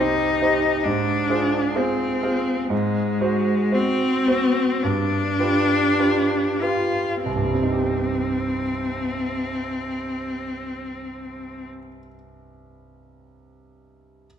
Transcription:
Already playing: grand piano C2 D#4 G4, cello D#4
0.00 grand piano C5
0.42 grand piano D#4 G4 C5
0.84 grand piano G#2, cello D4
1.30 grand piano F4 G#4 C5
1.75 cello C4, grand piano F4 G#4 C5
2.22 grand piano F4 G#4 C5
2.70 grand piano G#2, cello G#3
3.21 grand piano F#4 C5
3.72 cello C4, grand piano F#4 C5
4.27 grand piano F#4 C5
4.83 grand piano G2, cello D4
5.39 grand piano F4 G4 B4
5.99 grand piano F4 G4 B4
6.61 cello F4, grand piano F4 G4 B4
7.24 grand piano C2, cello C4
7.36 grand piano G2
7.44 grand piano G3
7.54 grand piano C4
7.63 grand piano D#4
7.72 grand piano G4

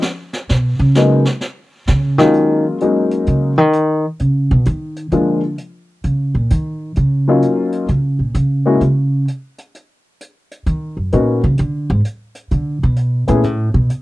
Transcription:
0.02 snare
0.33 snare
0.49 upright bass B2, brush sweep, snare
0.79 upright bass C#3
0.95 upright piano F#3 G#3 A#3 B3 D#4, snare
1.25 snare
1.41 brush sweep, snare
1.87 upright bass C#3, snare
2.18 upright bass D#3, upright piano F#3 G#3 A#3 C#4 F4, snare
2.33 closed hi-hat
2.80 upright piano F#3 G#3 A#3 C#4 D#4, closed hi-hat
3.11 closed hi-hat
3.26 upright bass C#3, closed hi-hat
3.58 upright bass D#3
3.73 closed hi-hat
4.19 upright bass C#3, closed hi-hat
4.51 upright bass B2
4.65 upright bass D#3, closed hi-hat
4.96 closed hi-hat
5.12 upright bass D3, upright piano F3 G#3 A#3 D4 F4, closed hi-hat
5.58 closed hi-hat
6.04 upright bass C#3, closed hi-hat
6.35 upright bass A#2
6.50 upright bass D#3, closed hi-hat
6.96 upright bass C#3, closed hi-hat
7.28 upright piano F#3 A#3 C#4 D#4 F4
7.42 closed hi-hat
7.72 closed hi-hat
7.88 upright bass C#3, closed hi-hat
8.19 upright bass A#2
8.35 upright bass C#3, closed hi-hat
8.66 upright piano G#3 A#3 C#4 E4 F#4
8.81 upright bass C#3, closed hi-hat
9.28 closed hi-hat
9.58 closed hi-hat
9.75 closed hi-hat
10.21 closed hi-hat
10.51 closed hi-hat
10.66 upright bass D#3, closed hi-hat
10.97 upright bass F#2
11.12 upright bass A#2, upright piano A#3 B3 C#4 D#4 F#4, closed hi-hat
11.44 upright bass C#3
11.58 upright bass D3, closed hi-hat
11.90 upright bass G#2
12.05 closed hi-hat
12.35 closed hi-hat
12.51 upright bass D3, closed hi-hat
12.83 upright bass B2
12.96 closed hi-hat
13.28 upright bass A#2, upright piano A3 B3 C#4 E4 G#4, closed hi-hat
13.43 upright bass A2, closed hi-hat
13.74 upright bass B2
13.90 closed hi-hat

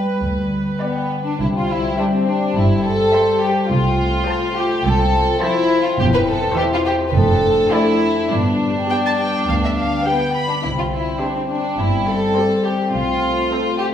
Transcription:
Already playing: harp G2 B3 G4 B4, cello section G3, viola section B4
0.23 double bass section D2, harp D3
0.53 harp B3
0.80 violin section B3 G4 B4 D5, harp G4
1.11 harp B4
1.25 violin section D4
1.39 cello section C2, double bass section C2, harp C3, french horn section G3 G4, violin section E4
1.58 harp C4, violin section F4
1.70 violin section E4
1.79 harp G3
1.98 viola section G3 C5, violin section D4 E5, harp C5
2.13 violin section C4
2.18 harp G4
2.29 violin section D4
2.37 harp C4
2.55 double bass section G1, cello section G2, harp G3, violin section E4
2.75 harp C4
2.84 violin section A4
2.94 harp G3
3.13 viola section G3 C5, harp C5, violin section E5
3.33 harp G4
3.42 violin section G4
3.52 harp C4
3.70 cello section C2, double bass section C2, harp C3, french horn section A3 F4, violin section F4
3.90 harp C4
4.09 harp F4
4.27 viola section F3 C5, harp C5, violin section A5
4.46 harp A4
4.56 violin section G4
4.65 harp C4
4.85 cello section C2, double bass section C2, harp C3, french horn section C4, violin section A4
5.05 harp C4
5.24 harp F4
5.42 viola section F3 C5, violin section E4 A5, harp C5
5.62 harp A4
5.85 violin section F4
5.99 double bass section E1, cello section E2, harp E2, french horn section E4, violin section G4
6.14 violin section B4
6.19 harp C4
6.29 violin section A4
6.38 harp E4
6.56 viola section E3 C5, violin section G4 E5, harp C5
6.74 violin section F4, harp E5
6.86 violin section G4
6.96 harp C4
7.08 violin section B4
7.14 double bass section F1, harp F2, cello section F2, french horn section A3 D4, violin section A4
7.34 harp A3
7.72 viola section A3 A4, violin section E4 D5
7.92 harp A4
8.12 harp A3
8.30 double bass section G1, harp G2, cello section G2, french horn section G3 B3, violin section D4
8.50 harp B3
8.70 harp G4
8.89 viola section B3 G4, harp B4, violin section G5
9.05 harp D5, violin section A5
9.20 violin section G5
9.29 harp B3
9.48 double bass section D2, cello section D2, harp D3, violin section F5
9.64 harp B3, violin section E5
9.78 violin section F5
9.87 harp G4
10.06 viola section B3 G4, violin section B3 G5, harp B4
10.26 harp D5
10.36 violin section B5
10.45 harp B3, violin section D4
10.63 double bass section C2, cello section C3, harp C3, french horn section G3 C4, violin section E4
10.79 violin section F4
10.84 harp C4
10.94 violin section E4
11.03 harp G4
11.21 viola section C4 G4, violin section D4 C5, harp C5
11.36 violin section C4
11.41 harp G4
11.49 violin section D4
11.61 harp C4
11.79 double bass section G1, cello section G2, harp G3, violin section E4
11.99 harp C4
12.07 violin section A4
12.17 harp G4
12.36 viola section C4 G4, violin section C5, harp C5
12.56 harp G4
12.65 violin section G4
12.76 harp C4
12.92 double bass section C2, harp C3, cello section C3, french horn section A3, violin section F4
13.13 harp C4
13.33 harp A4
13.51 viola section C4 A4, harp C5, violin section C5
13.71 harp A4
13.79 violin section G4
13.90 harp C4

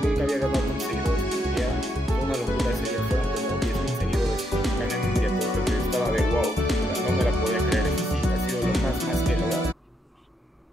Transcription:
0.03 grand piano G#3 C#4 E4 G#4, string machine E4 C#5 G#5 C#6, analog polysynth G#4, kick, closed hi-hat
0.16 analog synth bass C#2, closed hi-hat
0.29 open hi-hat
0.41 analog synth bass C#2, grand piano G#3 C#4 E4 G#4, analog polysynth G#4, closed hi-hat
0.54 kick, snare, closed hi-hat
0.67 analog synth bass C#2, grand piano G#3 C#4 E4 G#4, closed hi-hat
0.80 analog polysynth F#4, open hi-hat
0.93 analog synth bass C#2, closed hi-hat
1.06 grand piano G#3 C#4 E4 G#4, kick, closed hi-hat
1.18 analog synth bass G#1, closed hi-hat
1.31 grand piano G#3 C#4 E4 F#4, open hi-hat
1.44 analog synth bass C#2, closed hi-hat
1.57 kick, snare, closed hi-hat
1.70 analog synth bass B1, grand piano G#3 C#4 E4 G#4, closed hi-hat
1.83 open hi-hat
1.95 analog synth bass C#2, closed hi-hat
2.08 grand piano A3 C#4 F#4 G#4, string machine A3 F#4 C#6, analog polysynth A4, kick, closed hi-hat
2.21 analog synth bass F#1, closed hi-hat
2.34 open hi-hat
2.46 analog synth bass F#1, grand piano A3 C#4 F#4 G#4, analog polysynth B4, closed hi-hat
2.59 kick, snare, closed hi-hat
2.72 analog synth bass A1, grand piano A3 C#4 F#4 G#4, closed hi-hat
2.85 analog polysynth C#5, open hi-hat
2.98 analog synth bass A1, closed hi-hat
3.11 grand piano A3 C#4 F#4 G#4, kick, closed hi-hat
3.23 analog synth bass F#1, closed hi-hat
3.36 grand piano A3 C#4 F#4 G#4, open hi-hat
3.49 analog synth bass F#1, closed hi-hat
3.62 kick, snare, closed hi-hat
3.75 analog synth bass F#1, grand piano A3 C#4 F#4 G#4, snare, closed hi-hat, high tom
3.88 open hi-hat, mid tom
4.00 analog synth bass F#1, closed hi-hat, mid tom
4.13 analog polysynth G3 G4, grand piano B3 D4 G4 B4, string machine B4 D5 B5 D6, kick, closed hi-hat, crash, cabasa
4.26 analog synth bass G1, closed hi-hat
4.39 open hi-hat, cabasa
4.51 analog synth bass G1, analog polysynth G3 G4, grand piano B3 D4 G4 B4, closed hi-hat, high tom, cabasa
4.64 kick, snare, closed hi-hat, cabasa
4.77 analog synth bass G1, grand piano B3 D4 G4 B4, closed hi-hat
4.90 analog polysynth F#3 F#4, open hi-hat, cabasa
5.03 analog synth bass G1, closed hi-hat, high tom, cabasa
5.16 grand piano B3 D4 G4 B4, kick, closed hi-hat, cabasa
5.28 analog synth bass G2, closed hi-hat
5.41 grand piano B3 D4 A4 B4, open hi-hat, cabasa
5.54 analog synth bass G1, closed hi-hat, cabasa
5.67 kick, snare, closed hi-hat, cabasa
5.80 analog synth bass D1, grand piano B3 D4 G4 B4, closed hi-hat, cabasa
5.93 open hi-hat, cabasa
6.05 analog synth bass G1, closed hi-hat, cabasa
6.18 grand piano A3 D4 F#4 A4, analog polysynth A3 A4, string machine A4 F#5, kick, closed hi-hat, cabasa
6.31 analog synth bass D2, closed hi-hat
6.44 open hi-hat, cabasa
6.57 analog synth bass D2, grand piano A3 D4 F#4 A4, analog polysynth A3 A4, closed hi-hat, high tom, cabasa
6.69 kick, snare, closed hi-hat, cabasa
6.82 analog synth bass F#2, grand piano A3 D4 F#4 A4, closed hi-hat
6.95 analog polysynth F#3 F#4, open hi-hat, cabasa
7.08 analog synth bass F#2, closed hi-hat, high tom, cabasa
7.21 grand piano A3 D4 F#4 A4, kick, closed hi-hat, cabasa
7.34 analog synth bass D2, closed hi-hat
7.46 grand piano A3 D4 F#4 A4, open hi-hat, cabasa
7.59 analog synth bass D2, closed hi-hat, cabasa
7.72 kick, snare, closed hi-hat, cabasa
7.85 analog synth bass D2, grand piano A3 D4 F#4 A4, snare, closed hi-hat, cabasa
7.98 open hi-hat, high tom, cabasa
8.11 analog synth bass D2, closed hi-hat, cabasa
8.23 grand piano F#3 B3 D4 F#4, analog polysynth F#3 F#4, string machine B4 F#5, kick, closed hi-hat, cabasa
8.36 analog synth bass B1, closed hi-hat
8.49 open hi-hat, cabasa
8.62 analog synth bass B1, grand piano F#3 B3 D4 F#4, analog polysynth F#3 F#4, closed hi-hat, high tom, cabasa
8.75 kick, snare, closed hi-hat, cabasa
8.87 analog synth bass B1, grand piano F#3 B3 D4 F#4, closed hi-hat
9.00 analog polysynth E3 E4, open hi-hat, cabasa
9.13 analog synth bass B1, closed hi-hat, high tom, cabasa
9.26 grand piano F#3 B3 D4 F#4, kick, closed hi-hat, cabasa
9.39 analog synth bass F#1, closed hi-hat
9.51 grand piano F#3 B3 D4 E4, open hi-hat, cabasa
9.64 analog synth bass B1, closed hi-hat, cabasa

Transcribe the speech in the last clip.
nunca había ganado tantos seguidores en un día. Fue una locura ese día, fueron como 10 mil seguidores que gané en un día, entonces estaba de wow, o sea, no me la podía creer, ese sí ha sido lo más, más que he logrado.